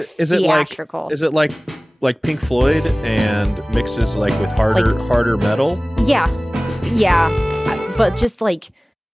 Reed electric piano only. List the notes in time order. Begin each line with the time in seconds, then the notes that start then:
2.61 A3 D4 G4 B4
3.73 A3 D4 G4 B4
4.03 E5
4.17 D5
4.30 E5
4.43 F#5
4.57 G5
4.70 A5
4.85 A3 C4 E4 B4
5.96 A3 B3 E4 B4
6.03 C4
7.10 A3 D4 G4 B4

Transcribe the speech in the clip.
it- is it like- theatrical. Is it like like Pink Floyd and mixes like with harder harder metal? yeah, yeah, uh, but just like